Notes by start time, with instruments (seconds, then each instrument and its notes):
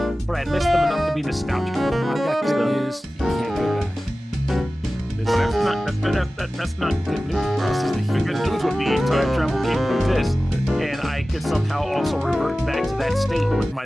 Already playing: upright bass A#1
0.20 upright bass G#1, closed hi-hat
0.34 baritone saxophone A#3, open hi-hat
0.39 muted trumpet A#4
0.45 upright bass F1, baritone saxophone D4, open hi-hat
0.50 muted trumpet D5
0.60 baritone saxophone F4, kick, ride
0.64 muted trumpet F5
0.86 grand piano D#3 G#3 C#4 G#4, baritone saxophone D#4, muted trumpet D#5, muted upright bass stroke, open hi-hat
0.98 upright bass D#2, open hi-hat
1.23 grand piano D#3 G#3 C#4 F4, closed hi-hat
1.32 upright bass F#2
1.38 upright bass A#2, open hi-hat
1.48 upright bass F#2, baritone saxophone F#3, muted trumpet F#4, open hi-hat
1.75 grand piano D#3 G#3 C#4 F4, baritone saxophone C#4, cross-stick, closed hi-hat
1.79 upright bass A#2, muted trumpet C#5
1.89 upright bass C3, baritone saxophone A#3, muted trumpet A#4, open hi-hat
2.01 grand piano D#3 G#3 C#4 F4, baritone saxophone B3, muted trumpet B4
2.15 baritone saxophone C#4, muted trumpet C#5
2.27 baritone saxophone D#4, muted trumpet D#5
2.41 grand piano G#3 A#3 D4 G#4, baritone saxophone D4, muted trumpet D5
3.04 upright bass D#2, ride
3.19 baritone saxophone A#2, grand piano D#3 G#3 C#4 F#4, muted trumpet A#4, muted upright bass stroke, kick, crash
3.28 upright bass F2, hi-hat pedal
3.45 baritone saxophone G#2, ride
3.50 muted trumpet G#4
3.55 upright bass G#2, grand piano D#3 G#3 C#4 D#4, ride
3.81 upright bass F#2, hi-hat pedal, ride
3.96 snare, ride
4.07 upright bass A#2, ride
4.33 upright bass C#2, hi-hat pedal, ride
4.48 grand piano G3 B3 C#4 F#4, snare, ride
4.57 upright bass D#2
4.84 upright bass B1, snare, hi-hat pedal, ride
4.99 kick, ride
5.10 upright bass G#1, ride
5.26 baritone saxophone A#2, muted trumpet A#4
5.35 upright bass F#1, hi-hat pedal, ride
5.50 baritone saxophone G#2, muted trumpet G#4, muted upright bass stroke, kick, crash
5.61 upright bass A#1
5.88 upright bass G#1, hi-hat pedal, ride
6.03 grand piano D#3 G#3 C#4 F4, ride
6.13 upright bass C#2, ride
6.29 muted upright bass stroke
6.39 upright bass B1, hi-hat pedal, ride
6.54 snare, ride
6.64 upright bass D#2, ride
6.81 grand piano D#3 G#3 C#4 F4
6.91 upright bass F2, hi-hat pedal, ride
7.05 grand piano D#3 G#3 C#4 F#4, ride
7.16 upright bass F#2, ride
7.25 upright bass F2
7.32 upright bass C#2, baritone saxophone G#2, muted trumpet G#4, kick, crash
7.42 upright bass G#2, hi-hat pedal
7.57 baritone saxophone F#2, muted trumpet F#4, snare, ride
7.67 upright bass C#3, ride
7.83 grand piano D#3 G#3 C#4 F4, muted upright bass stroke, snare
7.93 upright bass G#2, hi-hat pedal, ride
8.09 grand piano D#3 G#3 C#4 F4
8.19 upright bass A#2, ride
8.33 baritone saxophone A#2, snare
8.38 muted trumpet A#4
8.45 upright bass F2, baritone saxophone G#2, muted trumpet G#4, hi-hat pedal, ride
8.59 baritone saxophone F#2, muted trumpet F#4, muted upright bass stroke, ride
8.71 upright bass D#2, baritone saxophone G2, muted trumpet G4, ride
8.85 baritone saxophone A2, grand piano G3 B3 C#4 F#4
8.89 muted trumpet A4
8.96 upright bass C#2, baritone saxophone B2, hi-hat pedal, ride
9.01 muted trumpet B4
9.11 baritone saxophone C#3, grand piano F3 A#3 D#4 G4, muted trumpet C#5, ride
9.22 upright bass C2, baritone saxophone C3, muted trumpet C5, ride
9.37 baritone saxophone D#2, muted trumpet D#4
9.48 upright bass A#1, baritone saxophone G2, muted trumpet G4, hi-hat pedal, ride
9.63 baritone saxophone A#2, muted trumpet A#4, snare, ride
9.74 upright bass G#1, baritone saxophone C3, muted trumpet C5, ride
9.89 grand piano F3 A#3 D#4 G4, muted upright bass stroke
9.99 upright bass G1, hi-hat pedal, ride
10.15 grand piano F3 A#3 D#4 G#4, ride
10.25 upright bass F1, ride
10.52 upright bass C2, hi-hat pedal, ride
10.67 grand piano G#3 B3 D4 F4, kick, ride
10.77 upright bass A#1
10.93 snare
11.03 upright bass D2, snare, hi-hat pedal
11.18 floor tom
11.29 upright bass D#2, kick, crash
11.44 grand piano D#3 G#3 C#4 F4
11.54 upright bass G#2, hi-hat pedal, ride
11.69 ride
11.80 upright bass F#2, muted trumpet F#4
11.95 grand piano D#3 G#3 C#4 F4, muted trumpet D#4
12.06 upright bass F2, hi-hat pedal, ride
12.11 muted trumpet C#4
12.21 muted trumpet F4, ride
12.32 upright bass A#1, grand piano G#3 C#4 F#4 A#4, muted trumpet E4, ride
12.58 upright bass B1, hi-hat pedal, ride
12.72 grand piano B3 E4 A4 C#5, muted trumpet F#4, muted upright bass stroke, ride
12.83 upright bass A1, muted trumpet G4, ride
12.99 muted trumpet B4, snare
13.09 upright bass G1, hi-hat pedal, ride
13.14 muted trumpet C#5
13.25 muted trumpet B4, ride
13.35 upright bass G#1, ride
13.51 grand piano G#3 C#4 F#4 A#4
13.61 upright bass A#1, hi-hat pedal, ride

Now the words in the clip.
but I miss them enough to be nostalgic for Well, them. I've got good So- news. You can't go back. This But that's is, not that's that's that, that's not good news, Rob. This is the The good human. news would be if time travel came to exist, Uh, and I could somehow also revert back to that state with my